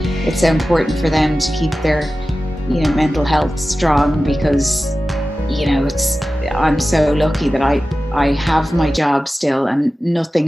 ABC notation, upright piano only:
X:1
M:4/4
L:1/8
Q:"Swing 16ths" 1/4=107
K:F#mix
V:1 name="Upright piano"
z8 | z6 d c | d c c B B c c B | G B3 B G d c |]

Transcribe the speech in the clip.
it's so important for them to keep their, you know, mental health strong because, you know, it's, I'm so lucky that I, I have my job still and nothing